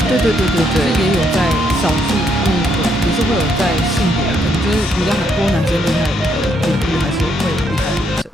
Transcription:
0.01 C2 G2 C3, kick
0.07 D#5
0.19 D#1 D#2 A#2 D#3 F5, kick, ride
0.38 D#1 D#2 A#2 D#3, kick, ride
0.48 kick
0.57 D#1 D#2 A#2 D#3 G5, snare, ride
0.76 D#2 A#2 D#3, kick, ride
0.94 D#1 D#2 A#2 D#3, kick, ride
0.99 F5
1.14 D#1 D#2 A#2 D#3, kick, ride
1.19 D#5, kick
1.33 D#1 D#2 A#2 D#3 C6, snare, ride
1.51 D#2 A#2 D#3, kick, ride
1.70 C#1 C#2 G#2 C#3, kick, crash
1.76 A#5
1.88 C#1 C#2 G#2 C#3, kick, ride
1.98 kick
2.08 C#1 C#2 G#2 C#3, snare, ride
2.13 G#5
2.27 C#1 C#2 G#2 C#3, kick, ride
2.43 C#1 F5, kick, ride
2.47 C#2 G#2 C#3 G5
2.64 C#1 C#2 G#2 C#3 F5, kick, ride
2.74 kick
2.82 A#1 C#2 G#2 C#3, snare, ride
2.87 F5
3.02 C#2 G#2 C#3, kick, ride
3.21 C1 C2 G2 C3, kick, ride
3.40 C1 C2 G2 C3, kick, ride
3.50 kick
3.58 C1 C2 G2 C3, snare, ride
3.78 C2 G2 C3, kick, ride
3.95 C#1 A#2 F3 A#3, kick, snare
4.15 C#1 A#2 F3 A#3
4.34 C#1 C#2 G#2 C#3, mid tom
4.53 C#2 G#2 C#3, floor tom
4.73 C1 C2 G2 C3, kick, crash, china
4.91 C#1 C#2 G#2 C#3, kick
5.01 B4
5.10 C1 C2 G2 C3 C5, snare, china
5.19 C#5
5.29 C#1 C#2 G#2 C#3 D#5, kick
5.39 E5
5.47 C1 C2 G2 D#5, kick, china
5.55 C#5
5.64 G#1 G#2 C5, kick
5.68 D#3 G#3
5.75 A#4
5.84 D#1 C5, snare, china
5.88 D#2 A#2 D#3
5.93 D#5
6.05 G#1 G#2 D#3 G#3, kick
6.21 D#5
6.25 C#1 C#2 G#2 C#3, kick, china
6.32 C#5
6.43 C1 C2 G2 C5, kick
6.52 A#4
6.61 C1 C2 G2 C5, snare, china
6.72 A#4
6.81 D#1 D#2 A#2 D#3 G4, kick
6.92 F4
6.99 C1 C2 D#4, kick, china
7.03 G2
7.09 E4
7.18 F#1 F#2 C#3 F4, kick
7.23 F#3
7.28 G4
7.39 F#4, snare, china
7.48 G#4
7.58 C1 C2 G2 A#4, kick
7.67 C5
7.77 G#1 G#2 D#3 G#3 C#5, kick, crash, china
7.90 F4
7.97 G#1 G#2 D#3 G#3 G#4, kick
8.09 C5
8.16 G#1 G#2 D#3 G#3, snare, china

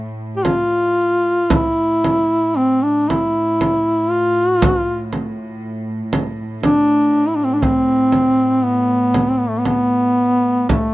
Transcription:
Already playing: A2 A3
0.36 G4
0.44 F4, frame drum
1.50 A2 E4, frame drum
2.04 frame drum
2.57 C4
2.83 D4
3.09 E4, frame drum
3.61 frame drum
4.11 F4
4.62 frame drum
5.13 frame drum
6.13 frame drum
6.63 D4, frame drum
7.28 E4
7.36 D4
7.44 C4
7.53 D4
7.62 C4, frame drum
8.12 frame drum
8.64 B3
9.14 frame drum
9.31 C4
9.38 B3
9.49 A3
9.58 B3
9.65 B3, frame drum
10.69 A3, frame drum

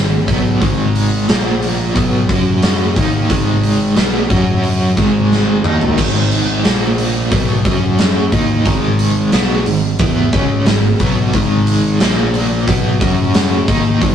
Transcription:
Already playing: G#1 G#2 D#3
0.27 B1 B2 F#3 B3, kick, open hi-hat
0.60 G#1 G#2 D#3 G#3, kick, open hi-hat
0.95 open hi-hat
1.28 A#1 A#2 F3 A#3, snare, open hi-hat
1.63 open hi-hat
1.95 B1 B2 F#3 B3, kick, open hi-hat
2.29 F#2 F#3 C#4 F#4, kick, open hi-hat
2.63 snare, open hi-hat
2.96 D#2 D#3 A#3 D#4, kick, open hi-hat
3.30 G#1 G#2 D#3 G#3, kick, open hi-hat
3.63 open hi-hat
3.96 B1 B2 F#3 B3, snare, open hi-hat
4.29 F#2 F#3 C#4 F#4, kick, open hi-hat
4.64 open hi-hat
4.96 G#1 G#2 D#3 G#3, kick, snare, open hi-hat
5.32 snare
5.64 D#2 D#3 A#3 D#4, mid tom
5.81 floor tom
5.98 G#1 G#2 D#3 G#3, kick, crash
6.32 open hi-hat
6.64 A#1 A#2 F3 A#3, snare, open hi-hat
6.98 open hi-hat
7.32 B1 B2 F#3 B3, kick, open hi-hat
7.65 F#2 F#3 C#4 F#4, kick, open hi-hat
7.99 snare, open hi-hat
8.32 D#2 D#3 A#3 D#4, kick, open hi-hat
8.65 G#1 G#2 D#3 G#3, kick, open hi-hat
8.99 open hi-hat
9.32 B1 B2 F#3 B3, snare, open hi-hat
9.66 G#1 G#2 D#3, open hi-hat
9.99 E2 E3 B3 E4, kick, open hi-hat
10.33 C#2 C#3 G#3 C#4, kick, open hi-hat
10.66 G#1 G#2 D#3, snare, open hi-hat
11.00 B1 B2 F#3 B3, kick, open hi-hat
11.33 G#1 G#2 D#3 G#3, kick, open hi-hat
11.67 open hi-hat
12.00 A#1 A#2 F3 A#3, snare, open hi-hat
12.34 open hi-hat
12.68 B1 B2 F#3 B3, kick, open hi-hat
13.01 F#2 F#3 C#4 F#4, kick, open hi-hat
13.34 snare, open hi-hat
13.68 D#2 D#3 A#3 D#4, kick, open hi-hat
14.01 G#1 G#2 D#3 G#3, kick, open hi-hat

